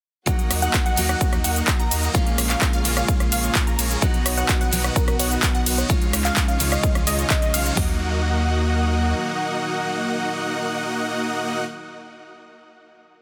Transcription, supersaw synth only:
0.27 A#3 D#4 F#4 D#5 F#5
0.62 A#3 D#4 F#4 D#5 F#5
0.86 A#3 D#4 F#4 D#5 F#5
1.09 A#3 D#4 F#4 D#5 F#5
1.44 A#3 D#4 F#4 D#5 F#5
1.80 A#3 D#4 F#4 D#5 A#5
2.15 A#3 F4 G#4 C#5 F5
2.50 A#3 F4 G#4 C#5 F5
2.73 A#3 F4 G#4 C#5 F5
2.97 A#3 F4 G#4 C#5 F5
3.32 A#3 F4 G#4 C#5 F5
3.67 A#3 F4 G#4 C#5 A#5
4.02 B3 D#4 F#4 D#5 F#5
4.37 B3 D#4 F#4 D#5 F#5
4.61 B3 D#4 F#4 D#5 F#5
4.84 B3 D#4 F#4 D#5 F#5
5.19 B3 D#4 F#4 D#5 F#5
5.54 B3 D#4 F#4 D#5 F#5
5.90 G#3 D#4 F4 C#5 F5
6.25 G#3 D#4 F4 C#5 F5
6.48 G#3 D#4 F4 C#5 F5
6.72 G#3 D#4 F4 C#5 F5
7.07 G#3 D#4 F4 C#5 D#5
7.42 G#3 D#4 F4 C#5 D#5
7.54 G#3 D#4 F4 C#5 F5
7.77 A#3 D#4 F#4 D#5 F#5

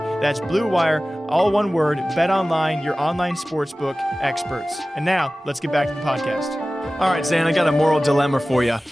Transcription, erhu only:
Already playing: A4
0.42 C5
1.89 G5
2.37 F5
3.79 G5
4.26 F5
4.72 G5
4.79 A5
4.86 G5
5.68 D5
6.13 C5
6.60 A4
6.83 C5
7.08 D5
8.51 D5

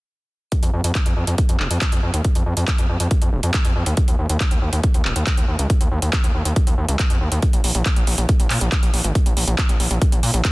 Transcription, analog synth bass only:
0.63 F2
0.74 F2
0.84 F2
1.06 F2
1.17 F2
1.27 F2
1.49 F2
1.60 F1
1.71 F2
1.92 F2
2.03 F2
2.14 D#2
2.35 F2
2.46 F2
2.57 F2
2.79 F2
2.89 F2
3.00 F2
3.22 F2
3.33 F1
3.43 F2
3.65 F2
3.76 F2
3.87 D#2
4.08 D#2
4.19 D#2
4.30 D#2
4.51 D#2
4.62 D#2
4.73 D#2
4.94 D#2
5.05 D#1
5.16 D#2
5.38 D#2
5.48 D#2
5.59 C#2
5.81 D#2
5.92 D#2
6.02 D#2
6.24 D#2
6.35 D#2
6.45 D#2
6.67 D#2
6.78 D#2
6.89 C#2
7.10 F2
7.21 D#2
7.32 D#2
7.53 A#1
7.64 A#1
7.75 A#1
7.97 A#1
8.07 A#1
8.18 A#1
8.40 A#1
8.51 A#2
8.61 A#1
8.83 A#1
8.94 A#1
9.04 G#1
9.26 A#1
9.37 A#1
9.47 A#1
9.69 A#1
9.80 A#1
9.91 A#1
10.12 A#1
10.23 A#2
10.34 A#1

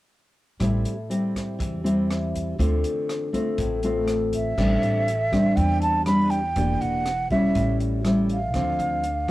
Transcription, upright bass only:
0.60 A1
1.60 E2
2.59 D2
3.58 A1
4.58 A1
4.82 A1
5.57 E2
6.56 E1
6.81 E1
7.55 A1
8.54 D2
8.79 D2

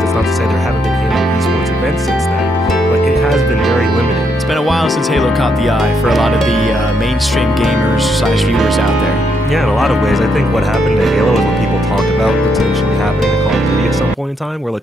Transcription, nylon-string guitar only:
0.84 G4
1.46 F4
2.08 G4
2.70 A4
3.32 C5
5.80 G#4
6.41 C#5
7.64 C5
8.20 C5
8.25 A#4
8.87 G#4
10.74 A4
11.36 G4
11.98 A4
12.60 A#4
13.22 C5

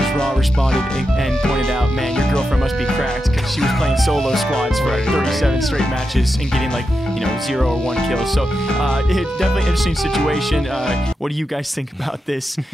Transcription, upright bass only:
Already playing: G1
0.36 B1
0.72 G1
0.91 F1
1.09 E1
1.28 E1
1.80 G#1
2.17 B1
2.53 E1
2.72 E1
3.26 G#1
3.62 B1
3.99 A1
4.16 A1
4.71 C2
5.07 E2
5.43 A1
5.62 A1
6.15 C2
6.52 E2
6.88 A1
7.24 E2
7.60 C2
7.96 F1
8.33 E1
8.69 B1
9.05 G#1
9.42 B1
9.78 E1
10.13 B1
10.51 G#1
10.87 B1

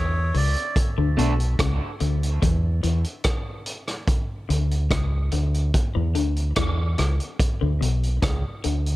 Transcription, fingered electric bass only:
Already playing: E2
0.35 C#2
0.98 D2
1.18 B1
1.60 C#2
2.01 D2
2.43 E2
2.84 E2
4.50 D2
4.91 C#2
5.33 D2
5.96 E2
6.16 D2
6.57 E2
6.99 C#2
7.62 D2
7.82 B1
8.23 C#2
8.65 D2

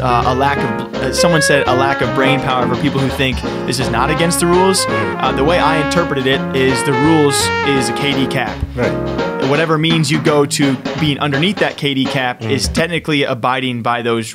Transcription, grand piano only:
0.56 G#3 A#3 C#4 F4 A#4
0.93 G#3 A#3 C#4 F4 C5
2.24 F#3 A#3 C4 D#4 A#4
2.58 F3 A3 C4 D#4 A4
3.43 F3 G#3 A#3 C#4 G#4
3.79 F3 G#3 A#3 C#4 F4
4.88 F3 G#3 A#3 C#4 G#4
5.23 F3 G#3 A#3 C#4 G#4
6.31 F3 C#4 F4
7.74 F3 G#3 A#3 C#4 G#4
8.10 F3 G#3 A#3 C#4 G#4
8.81 F3 G#3 A#3 C#4 D#4
9.17 F#3 A#3 C#4 D#4 A#4

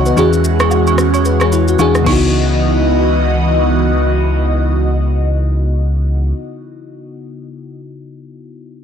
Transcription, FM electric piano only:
Already playing: B3 D#4 E4 F#4 C#5 D#5
0.06 B4
0.16 E3 C#4 F#4 G#4
1.14 C#5
1.26 B4
1.42 G#4
1.53 E4
1.69 F#4
1.79 E3 D4 F#4 G#4
2.02 C#3 B3
2.07 D#4 E4
2.12 F#4

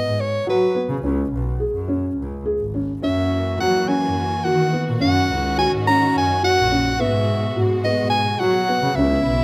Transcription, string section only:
3.03 E3 A#3 F#4
5.02 D#3 C#4
6.99 B2 G#3
8.96 C#3 B3 E4

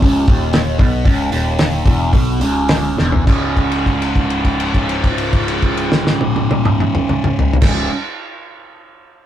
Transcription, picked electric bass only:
0.02 C#1
0.28 D#1
0.79 B1
1.06 C#1
1.32 D#1
1.86 E1
2.13 B1
2.39 C#1
2.97 E1
3.27 C#1
7.62 C#1

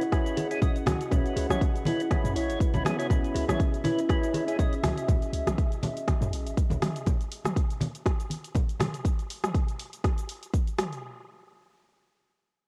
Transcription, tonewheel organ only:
0.13 C#4 E4 B4
0.51 C#4 E4 G#4
0.62 C#4 E4 D#5
1.12 C#4 E4 B4
1.50 C#4 E4 C#5
1.86 C#4 E4 B4
2.11 C#4 E4 B4
2.36 C#4 E4 C#5
2.74 C#4 E4 B4
2.85 C#4 E4 G#4
2.99 C#4 E4 C#5
3.10 C#4 E4 B4
3.49 C#4 E4 C#5
3.84 C#4 E4 B4
4.09 C#4 E4 B4
4.48 C#4 E4 G#4
4.59 C#4 E4 D#5

